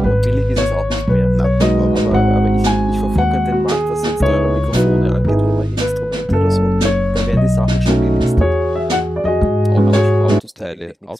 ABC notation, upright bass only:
X:1
M:4/4
L:1/8
Q:"Swing" 1/4=115
K:G#phr
V:1 name="Upright bass" clef=bass
G,,,4 B,,,3 A,,, | G,,,4 D,,4 | C,,2 B,,,2 G,,,4 | F,,,4 B,,,3 B,, |
[K:E] E,,3 =F,, G,,4 |]